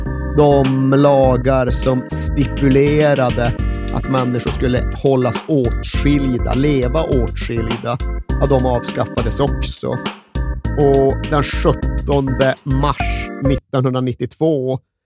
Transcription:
0.06 C2 D#3 G3 C4 D4
0.51 C2 D#3 G3 C4 D4
0.65 snare, clap
0.94 D#3 G3 C4 D4
1.23 A1 D#3 A3 C4 D#4, kick
1.68 C2 D#3 A3 C4 D#4, kick
1.82 snare
2.11 D#2 D#3 A3 C4 D#4
2.27 kick
2.41 A1 D#3 A3 C4 D#4, snare
2.57 snare
2.71 snare
2.86 A1 D#3 A3 C4 D#4, snare
3.00 snare
3.16 snare
3.29 F1 D#3 A3 C4 D#4, snare
3.45 snare
3.58 G1 G3 A#3 D4 F4, kick, closed hi-hat, crash
3.74 closed hi-hat
3.88 closed hi-hat
4.03 G3 A#3 D4 F4
4.18 cross-stick, snare, closed hi-hat
4.47 D2 G3 A#3 D4 F4, kick, snare, clap, closed hi-hat
4.76 G1 G3 A#3 D4 F4, kick, closed hi-hat
4.92 closed hi-hat
5.06 closed hi-hat
5.21 G3 A#3 D4 F4
5.35 cross-stick, snare, clap, closed hi-hat
5.64 G1 G3 A#3 D4 F4, kick, closed hi-hat
5.94 F1 F3 A3 C4 F4, kick, closed hi-hat
6.10 closed hi-hat
6.24 closed hi-hat
6.39 F1 F3 A3 C4 F4, kick
6.53 cross-stick, snare, closed hi-hat
6.82 F3 A3 C4 F4, kick, closed hi-hat
7.12 G1 F3 A3 C4 F4, kick, closed hi-hat
7.27 closed hi-hat
7.41 snare, closed hi-hat
7.57 F1 F3 A3 C4 F4
7.71 cross-stick, snare, clap, closed hi-hat
8.00 F3 A3 C4 F4, kick, closed hi-hat
8.29 C2 D#3 G3 C4 D4, kick, closed hi-hat
8.45 closed hi-hat
8.59 closed hi-hat
8.74 D#3 G3 C4 D4
8.88 cross-stick, snare, closed hi-hat
9.17 G1 D#3 G3 C4 D4, kick, snare, clap, closed hi-hat
9.47 C2 D#3 G3 C4 D4, kick, closed hi-hat
9.63 closed hi-hat
9.77 closed hi-hat
9.92 D#3 G3 C4 D4
10.06 cross-stick, snare, clap, closed hi-hat
10.35 C2 D#3 G3 C4 D4, kick, closed hi-hat
10.64 A1 D#3 A3 C4 D#4, kick, closed hi-hat
10.80 closed hi-hat
10.94 closed hi-hat
11.10 A1 D#3 A3 C4 D#4, kick
11.24 snare, closed hi-hat
11.39 closed hi-hat
11.53 D#3 A3 C4 D#4, kick, closed hi-hat
11.82 C2 D#3 A3 C4 D#4, kick, closed hi-hat
11.98 closed hi-hat
12.12 snare, closed hi-hat
12.27 A#1 D#3 A3 C4 D#4
12.41 cross-stick, snare, clap, closed hi-hat
12.57 closed hi-hat
12.70 D#3 A3 C4 D#4, kick, closed hi-hat
13.00 G1 G3 A#3 D4 F4 F5, kick, closed hi-hat
13.45 F1 G3 A#3 D4 F4 C5, kick

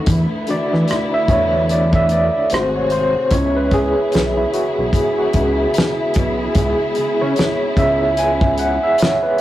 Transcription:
Already playing: B3
0.06 E2 D3 A3 E4, kick, closed hi-hat
0.47 E3 A3 D4 F#4 D5, closed hi-hat
0.73 E3, cross-stick
0.88 cross-stick, closed hi-hat
1.14 E5
1.28 E2 C#5, kick, closed hi-hat
1.69 D5, closed hi-hat
1.93 E5, kick
2.09 D5, closed hi-hat
2.50 G#1 C3 A3 C4 F#4 G#4 C5, closed hi-hat
2.54 cross-stick
2.76 C#5
2.90 C5, closed hi-hat
3.31 C#2 C#3 G#3 B3 E4 C#5, kick, closed hi-hat
3.56 B4
3.71 G#4, kick, closed hi-hat
4.12 B1, snare, closed hi-hat
4.37 E4
4.54 F#4, closed hi-hat
4.79 B1
4.93 G#3 B3 E4 G#4, kick, closed hi-hat
5.18 F#4
5.33 C#2, kick, closed hi-hat
5.74 closed hi-hat
5.78 snare
6.14 B1, kick, closed hi-hat
6.55 C#2 G#3 B3 E4 G#4, kick, closed hi-hat
6.95 C#3, closed hi-hat
7.21 C#3 C#5
7.36 snare, closed hi-hat
7.77 C#2 G#3 B3 E4 E5, kick, closed hi-hat
8.17 G#5, closed hi-hat
8.41 kick
8.58 F#5, closed hi-hat
8.83 E5
8.98 C#5, closed hi-hat
9.02 snare
9.23 B4

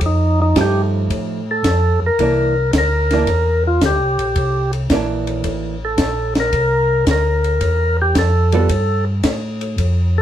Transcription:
0.01 F2, kick, ride
0.06 D#4
0.42 D#4
0.55 G2 F3 A3 D#4 G4, kick, snare, hi-hat pedal, ride
0.61 G4
1.10 A2, kick, ride
1.51 A4
1.64 F2, kick, snare, hi-hat pedal, ride
2.02 F2
2.06 A#4
2.19 C2 E3 A#3 D4, kick, ride
2.73 D2, kick, snare, hi-hat pedal, ride
2.78 A#4
3.11 E3 A#3 D4, snare, ride
3.27 E2, kick, ride
3.67 F4
3.81 D2, kick, snare, hi-hat pedal, ride
3.86 G4
4.00 C2
4.18 A#1, ride
4.35 C2, kick, ride
4.73 ride
4.90 A#1 E3 A#3 D4, kick, snare, hi-hat pedal, ride
5.27 ride
5.44 A1, kick, ride
5.85 A4
5.98 A#1, kick, snare, hi-hat pedal, ride
6.35 snare, ride
6.40 A#4
6.52 C2, kick, ride
7.06 D2, kick, snare, hi-hat pedal, ride
7.11 A#4
7.44 ride
7.61 E2, kick, ride
8.02 G4
8.15 F2 A4, kick, snare, hi-hat pedal, ride
8.52 G3 B3 F4 A4, ride
8.69 G2, kick, ride
9.23 A2, kick, snare, hi-hat pedal, ride
9.61 ride
9.78 F2, kick, ride
10.18 A4

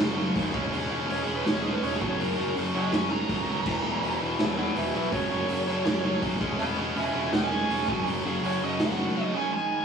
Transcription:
0.00 F#1 F#2 C#3 F#3
0.17 F#2 C#3 F#3
0.35 D#2 F#2 C#3 F#3, kick, open hi-hat
0.53 E1 C#3 G#3 C#4, kick
0.72 E1 C#3 G#3 C#4, open hi-hat
0.90 E1 C#3 G#3 C#4
1.08 E1 C#3 G#3 C#4 C#5, open hi-hat
1.22 G#4
1.27 E1 C#3 G#3 C#4
1.35 B4
1.45 E1 C#3 G#3 C#4 C#5, snare, open hi-hat
1.60 C#3 G#3 G#4
1.65 C#4
1.73 B4
1.82 E1 C#3 G#3 C#4 C#5, open hi-hat
1.96 F#2 G#4
2.00 F#1 C#3 F#3, kick
2.09 C#5
2.18 F#1 F#2 C#3 F#3 A#4, open hi-hat
2.37 F#1 F#2 C#3 F#3
2.56 F#1 F#2 C#3 F#3, open hi-hat
2.74 F#1 F#2 C#3 F#3 D#5 G#5
2.92 F#1 F#2 C#3 F#3 G#5 C#6, snare, open hi-hat
3.11 F#2 C#3 F#3 A#5
3.29 F#1 F#2 C#3 F#3, kick, open hi-hat
3.47 C#2 F#2 C#3 F#3
3.66 E1 E2 B2 E3, kick, crash
3.84 E1 E2 B2 E3
4.02 E1 E2 B2 E3, open hi-hat
4.21 E1 E2 B2 E3
4.39 E1 E2 B2 E3 C#5 F#5, snare, open hi-hat
4.58 E2 B2 E3 C#5 F#5
4.76 E1 E2 B2 E3 B4 E5, open hi-hat
4.94 B1 E2 B2 E3 B4 E5
5.11 F#1 F#2 C#3 F#3 C#5, kick, open hi-hat
5.31 F#1 F#2 C#3 F#3
5.48 F#1 F#2 C#3 F#3, open hi-hat
5.67 F#1 F#2 C#3 F#3
5.85 F#1 F#2 C#3 F#3, snare, open hi-hat
6.04 F#2 C#3 F#3
6.22 F#1 F#2 C#3 F#3, kick, open hi-hat
6.40 E1 C#3 G#3 C#4, kick
6.58 E1 C#3 G#3 C#4 F#5 B5, open hi-hat
6.77 E1 C#3 G#3 C#4 F#5 B5
6.95 E1 C#3 G#3 C#4 E5 G#5, open hi-hat
7.13 E1 C#3 G#3 C#4 E5 G#5
7.32 E1 C#3 G#3 C#4 G#5, snare, open hi-hat
7.51 C#3 G#3 C#4
7.69 E1 C#3 G#3 C#4, open hi-hat
7.87 F#1 F#2 C#3 F#3, kick
8.06 F#1 F#2 C#3 F#3, open hi-hat
8.24 F#1 F#2 C#3 F#3 G#4
8.43 F#1 F#2 C#3 F#3 C#5, open hi-hat
8.62 F#1 F#2 C#3 F#3 D#5
8.79 F#1 F#2 C#3 F#3 F#5, snare, open hi-hat
8.98 F#2 C#3 F#3
9.16 F#2 C#3 F#3
9.23 D#5
9.35 F#2 C#3 F#3 G#5
9.52 G#2 D#3 G#3 G#5
9.71 G#2 D#3 G#3

